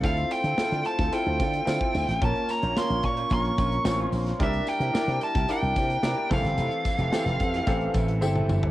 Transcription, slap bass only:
X:1
M:4/4
L:1/16
Q:1/4=110
K:F
V:1 name="Slap bass" clef=bass
D,,2 z D, z D, z D,, z D,, D,2 D, z D,, A,,, | B,,, z2 B,,, z B,,, B,,2 B,,,2 B,,,2 A,,,2 B,,,2 | C,,2 z C, z C, z C,, z C,, C,2 C, z F,,, G,,, | F,,, z2 F,,, z F,,, F,,2 A,,,2 A,,,2 G,,,2 G,,,2 |]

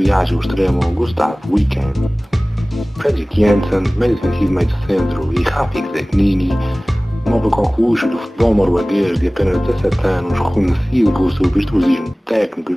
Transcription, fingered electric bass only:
X:1
M:4/4
L:1/16
Q:"Swing 16ths" 1/4=79
K:Flyd
V:1 name="Fingered electric bass" clef=bass
A,,,3 C,, E,,2 z2 C,,2 A,,, z A,,,3 z | z F,,, G,,,2 A,,, z F,,,2 A,,, z G,,, F,,, G,,,2 z2 | A,,,2 B,,, z A,,,2 A,,,2 z4 G,,,2 z2 | z F,,, G,,,2 A,,, z F,,,2 A,,, z G,,, F,,, G,,,2 z2 |]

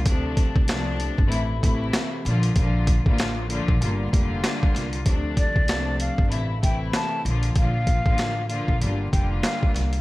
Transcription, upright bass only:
X:1
M:4/4
L:1/16
Q:"Swing 16ths" 1/4=96
K:Dm
V:1 name="Upright bass" clef=bass
D,,3 C,,4 G,,, A,,,2 A,,,2 z2 B,,,2 | B,,,3 A,,,4 B,,, G,,,2 F,,,2 z2 C,,2 | D,,3 C,,4 G,,, A,,,2 A,,,2 z2 B,,,2 | B,,,3 A,,,4 B,,, G,,,2 F,,,2 z2 C,,2 |]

